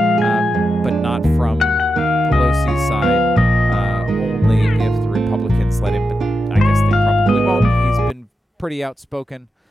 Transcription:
0.00 0.53 A#2 medium
0.00 1.20 F3 soft
0.00 0.53 G#3 soft
0.00 0.17 G#4 soft
0.00 0.17 F5 medium
0.18 1.20 G#4 soft
0.18 0.96 G#5 medium
0.54 1.21 F2 soft
0.54 1.25 G#3 soft
0.90 1.21 D4 soft
1.24 2.31 D#2 soft
1.24 2.29 D#2 medium
1.61 2.27 F#4 soft
1.61 1.78 F#5 medium
1.80 1.97 F#5 medium
1.96 2.31 D#3 soft
1.96 2.27 A#3 soft
1.96 2.30 F5 medium
2.31 3.36 C#2 medium
2.31 3.02 C#3 medium
2.31 2.68 D#5 medium
2.68 3.72 F4 soft
2.68 3.04 C#5 medium
3.02 4.07 F3 soft
3.02 3.34 B3 soft
3.02 3.37 F5 medium
3.36 4.41 A#1 medium
3.36 4.08 A#2 medium
3.36 4.75 D#5 medium
3.72 4.80 F4 soft
4.08 5.14 D#3 soft
4.08 4.44 G#3 soft
4.42 5.47 A1 soft
4.42 5.46 A2 medium
4.80 5.86 F4 medium
5.15 5.46 A3 soft
5.15 5.46 C4 soft
5.49 6.53 A#1 medium
5.49 6.56 A#2 medium
5.86 6.90 G#4 medium
6.20 6.51 D4 soft
6.20 6.91 F4 soft
6.55 7.59 G#1 medium
6.55 7.57 G#2 medium
6.61 6.95 C#5 medium
6.91 7.97 F4 soft
6.91 7.28 F5 medium
7.26 7.65 G#3 soft
7.26 7.58 B3 soft
7.26 7.64 D#5 medium
7.60 8.10 A#1 medium
7.60 8.10 A#2 medium
7.65 8.10 D5 medium
7.99 8.10 G#4 soft

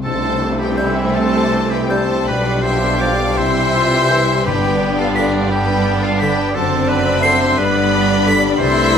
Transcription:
0.00 0.25 C4 soft
0.00 0.43 E4 soft
0.00 0.61 G4 medium
0.00 0.56 A5 loud
0.05 2.24 C2 medium
0.05 2.24 C3 medium
0.05 2.25 C3 medium
0.05 2.32 C3 medium
0.05 2.24 E3 medium
0.05 4.42 G3 medium
0.05 2.25 A3 medium
0.05 2.25 C4 medium
0.05 4.42 G4 medium
0.05 0.56 A4 loud
0.05 0.57 C5 medium
0.05 tam-tam medium
0.26 1.72 C4 medium
0.44 2.32 E4 medium
0.59 0.79 G4 medium
0.59 1.54 G4 medium
0.59 0.79 B4 medium
0.59 0.79 G5 medium
0.77 0.91 G3 medium
0.77 1.16 E4 medium
0.77 1.17 G4 medium
0.77 1.35 C5 medium
0.77 1.16 E5 loud
0.77 0.95 G6 medium
0.98 2.32 E5 medium
1.15 1.72 A4 loud
1.15 1.74 C5 loud
1.15 5.08 G5 medium
1.15 1.73 A5 loud
1.36 2.32 C5 medium
1.55 2.82 G4 medium
1.71 2.10 C4 medium
1.71 1.91 G4 medium
1.71 1.92 B4 medium
1.71 1.92 G5 medium
1.90 2.04 G3 medium
1.90 5.82 G3 medium
1.90 2.27 A4 medium
1.90 2.29 C5 loud
1.90 2.29 A5 loud
1.90 2.08 G6 medium
2.11 2.32 C4 medium
2.28 3.35 B1 medium
2.28 3.36 B2 medium
2.28 3.41 B2 medium
2.28 3.36 D3 medium
2.28 3.36 F3 medium
2.28 3.37 G3 medium
2.28 3.36 D4 medium
2.28 2.63 B4 loud
2.28 2.66 D5 medium
2.28 2.65 B5 medium
2.47 3.41 D4 medium
2.62 3.41 F4 medium
2.62 3.03 C5 loud
2.62 3.01 E5 medium
2.62 3.01 C6 loud
2.83 3.90 G4 medium
2.98 3.14 F3 medium
2.98 3.39 D5 loud
2.98 3.41 D5 medium
2.98 3.38 F5 medium
2.98 3.37 D6 loud
2.98 3.17 G6 medium
3.21 3.41 F5 medium
3.36 4.46 C2 medium
3.36 4.49 C3 medium
3.36 4.46 C3 medium
3.36 4.47 C3 medium
3.36 4.44 G3 medium
3.36 3.74 E4 medium
3.36 4.45 C5 loud
3.36 4.45 E5 loud
3.36 4.45 C6 loud
3.40 4.47 E3 medium
3.55 4.49 C4 medium
3.73 4.49 E4 medium
3.73 4.11 F4 medium
3.92 4.98 G4 medium
4.08 4.23 E3 medium
4.08 4.46 E4 medium
4.08 4.49 C5 medium
4.08 4.26 G6 medium
4.29 4.49 E5 medium
4.45 6.55 G1 medium
4.45 6.58 G2 medium
4.45 6.56 G2 medium
4.45 5.48 G2 loud
4.45 8.45 D3 medium
4.45 6.53 G3 medium
4.45 6.52 B3 medium
4.45 5.51 B3 medium
4.45 8.61 D4 medium
4.45 5.51 D4 medium
4.45 5.01 G4 loud
4.45 4.99 B4 loud
4.45 4.99 G5 loud
4.64 6.02 B3 medium
4.81 6.88 D4 medium
4.98 5.19 F4 medium
4.98 5.85 G4 medium
4.98 5.16 A4 medium
4.98 5.17 F5 loud
5.15 5.30 D3 medium
5.15 5.51 D4 medium
5.15 5.50 F4 medium
5.15 5.67 B4 medium
5.15 5.49 D5 loud
5.15 5.32 B6 medium
5.34 7.40 D5 medium
5.50 6.57 D4 medium
5.50 6.04 G4 medium
5.50 6.03 B4 loud
5.50 6.03 G5 loud
5.50 6.59 G5 medium
5.69 6.59 B4 medium
5.86 6.59 G4 medium
6.02 6.38 B3 medium
6.02 6.20 F4 medium
6.02 6.21 A4 medium
6.02 6.22 F5 loud
6.18 6.59 D3 medium
6.18 6.34 D3 medium
6.18 6.56 G4 medium
6.18 6.55 B4 medium
6.18 6.56 G5 loud
6.18 6.36 B6 medium
6.39 6.59 B3 medium
6.55 7.58 F#1 medium
6.55 7.61 F#2 loud
6.55 7.59 F#2 medium
6.55 7.56 F#3 medium
6.55 7.59 C4 medium
6.55 7.57 C4 medium
6.55 6.90 A4 loud
6.55 6.89 C5 medium
6.55 6.90 A5 loud
6.73 7.61 A3 medium
6.88 7.91 D4 medium
6.88 7.25 B4 medium
6.88 7.24 D5 loud
6.88 7.25 B5 loud
7.06 7.61 C5 medium
7.21 7.36 D3 medium
7.21 7.61 A4 medium
7.21 7.59 C5 loud
7.21 7.57 E5 loud
7.21 7.39 C7 loud
7.26 7.59 C6 loud
7.41 8.43 D5 medium
7.57 8.59 G1 loud
7.57 8.63 G2 medium
7.57 8.59 G2 medium
7.57 8.98 G3 medium
7.57 8.61 B3 medium
7.57 8.59 D4 medium
7.57 8.34 B4 loud
7.57 8.60 D5 loud
7.57 8.61 B5 loud
7.75 8.77 G3 medium
7.93 8.64 D4 medium
8.10 8.64 B4 medium
8.26 8.38 D3 loud
8.26 8.98 G4 medium
8.26 8.43 B6 loud
8.44 8.64 D5 medium
8.58 8.98 C2 loud
8.58 8.98 C3 loud
8.58 8.98 E3 loud
8.58 8.98 A3 loud
8.58 8.98 A3 medium
8.58 8.98 E4 loud
8.58 8.98 C5 loud
8.58 8.98 E5 loud
8.58 8.98 C6 loud
8.58 8.98 A6 medium
8.63 8.98 C3 medium
8.78 8.98 G3 medium

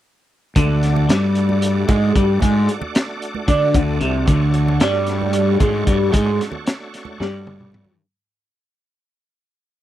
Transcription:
0.55 1.05 D2 medium
0.55 1.09 D3 loud
0.55 7.96 A3 medium
0.55 7.96 D4 medium
0.55 7.96 F#4 medium
0.55 4.24 D5 medium
0.55 kick loud
0.55 closed hi-hat medium
0.55 high conga medium
0.83 snare soft
0.83 closed hi-hat medium
0.96 low conga medium
1.09 1.85 G2 loud
1.09 1.88 G3 medium
1.09 snare loud
1.09 closed hi-hat loud
1.35 closed hi-hat medium
1.49 high conga medium
1.62 closed hi-hat loud
1.62 low conga soft
1.76 low conga soft
1.88 2.14 G#2 medium
1.88 2.15 G#3 medium
1.88 kick loud
1.88 closed hi-hat medium
1.88 low conga loud
2.03 low conga soft
2.16 2.40 G2 loud
2.16 2.41 G3 medium
2.16 kick loud
2.16 closed hi-hat medium
2.40 2.67 G#2 medium
2.40 2.68 G#3 loud
2.40 kick loud
2.40 closed hi-hat medium
2.40 high conga loud
2.55 low conga soft
2.69 closed hi-hat medium
2.81 low conga medium
2.95 snare loud
2.95 closed hi-hat loud
3.22 closed hi-hat medium
3.35 high conga medium
3.48 3.73 D3 medium
3.48 3.74 D4 loud
3.48 kick medium
3.48 closed hi-hat medium
3.48 low conga soft
3.62 low conga soft
3.74 3.99 D2 loud
3.74 4.00 D3 medium
3.74 kick loud
3.74 closed hi-hat medium
3.74 low conga medium
3.89 low conga soft
4.01 4.26 C2 loud
4.01 4.27 C3 medium
4.01 closed hi-hat medium
4.26 4.77 D2 medium
4.26 4.80 D3 loud
4.26 7.95 C#5 medium
4.26 kick medium
4.26 closed hi-hat medium
4.26 high conga medium
4.42 low conga soft
4.54 closed hi-hat medium
4.68 low conga medium
4.80 5.56 G2 loud
4.80 5.60 G3 loud
4.80 snare loud
4.80 closed hi-hat medium
5.07 snare soft
5.07 closed hi-hat medium
5.21 high conga medium
5.33 closed hi-hat medium
5.33 low conga soft
5.48 low conga soft
5.60 5.85 G#2 loud
5.60 5.86 G#3 medium
5.60 kick medium
5.60 closed hi-hat medium
5.60 low conga medium
5.73 low conga soft
5.87 6.12 G2 medium
5.87 6.12 G3 medium
5.87 kick loud
5.87 closed hi-hat medium
6.13 6.39 G#2 medium
6.13 6.39 G#3 loud
6.13 kick loud
6.13 closed hi-hat loud
6.13 high conga medium
6.13 low conga soft
6.26 low conga soft
6.41 snare soft
6.41 closed hi-hat medium
6.52 low conga medium
6.67 snare loud
6.67 closed hi-hat loud
6.94 snare soft
6.94 closed hi-hat medium
7.05 high conga medium
7.05 low conga soft
7.20 7.96 G2 medium
7.20 7.99 G3 loud
7.20 snare medium
7.32 low conga soft
7.46 high tom medium
7.46 high conga medium
7.59 mid tom medium
7.59 high conga medium
7.72 mid tom medium
7.72 low conga medium
7.85 low conga medium

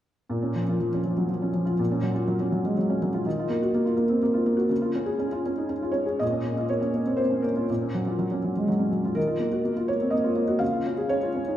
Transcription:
0.29 1.75 A#2 soft
0.43 0.63 C#4 soft
0.55 0.76 F3 soft
0.68 0.88 F4 soft
0.79 1.00 F3 soft
0.94 1.13 C#4 soft
1.05 1.25 F3 soft
1.17 1.30 F#3 soft
1.28 1.49 F3 soft
1.42 1.62 C#4 soft
1.53 1.74 F3 soft
1.65 1.79 F4 soft
1.79 3.21 A#2 soft
1.92 2.11 C#4 soft
2.03 2.23 F#3 soft
2.14 2.35 F4 soft
2.27 2.47 F#3 soft
2.40 2.60 C#4 soft
2.52 2.72 F#3 soft
2.65 2.77 G#3 soft
2.78 2.97 F#3 soft
2.90 3.09 C#4 soft
3.02 3.21 F#3 soft
3.14 3.26 F4 soft
3.25 4.67 D#3 soft
3.39 3.58 F4 soft
3.49 3.69 A#3 soft
3.62 3.81 F#4 soft
3.74 3.93 A#3 soft
3.85 4.05 F4 soft
3.97 4.17 A#3 soft
4.09 4.22 C4 soft
4.23 4.42 A#3 soft
4.34 4.54 F4 soft
4.46 4.66 A#3 soft
4.57 4.70 F#4 soft
4.69 6.16 C#3 soft
4.82 5.02 F4 soft
4.95 5.15 C#4 soft
5.06 5.27 G#4 soft
5.19 5.40 C#4 soft
5.32 5.53 F4 soft
5.46 5.66 C#4 soft
5.57 5.70 D#4 soft
5.69 5.90 C#4 soft
5.82 6.03 F4 soft
5.92 6.15 C#4 soft
5.92 6.19 C#5 medium
6.06 6.20 G#4 soft
6.19 7.65 A#2 soft
6.19 6.70 D#5 medium
6.32 6.52 C#4 soft
6.45 6.65 A#3 soft
6.58 6.78 F4 soft
6.69 6.90 A#3 soft
6.69 7.19 C#5 medium
6.81 7.02 C#4 soft
6.94 7.14 A#3 soft
7.06 7.19 C4 soft
7.17 7.39 A#3 soft
7.17 7.43 C5 soft
7.31 7.51 C#4 soft
7.42 7.64 A#3 soft
7.42 8.66 A#4 soft
7.56 7.69 F4 soft
7.70 9.12 A#2 soft
7.82 8.01 C#4 soft
7.94 8.14 F#3 soft
8.07 8.26 F4 soft
8.18 8.38 F#3 soft
8.31 8.51 C#4 soft
8.44 8.63 F#3 soft
8.57 8.68 G#3 soft
8.68 8.87 F#3 soft
8.79 8.99 C#4 soft
8.92 9.11 F#3 soft
9.05 9.17 F4 soft
9.15 10.57 D#3 soft
9.15 9.88 A#4 medium
9.27 9.47 F4 soft
9.39 9.59 A#3 soft
9.53 9.72 F#4 soft
9.65 9.84 A#3 soft
9.77 9.96 F4 soft
9.88 10.09 A#3 soft
9.88 10.12 C#5 medium
10.01 10.13 C4 soft
10.10 10.32 A#3 soft
10.10 10.60 D#5 medium
10.24 10.44 F4 soft
10.36 10.55 A#3 soft
10.48 10.60 F#4 soft
10.59 11.57 C#3 soft
10.59 11.08 F5 medium
10.73 10.92 F4 soft
10.87 11.05 C#4 soft
10.98 11.17 G#4 soft
11.09 11.29 C#4 soft
11.09 11.57 C#5 medium
11.23 11.41 F4 soft
11.36 11.54 C#4 soft
11.47 11.57 D#4 soft

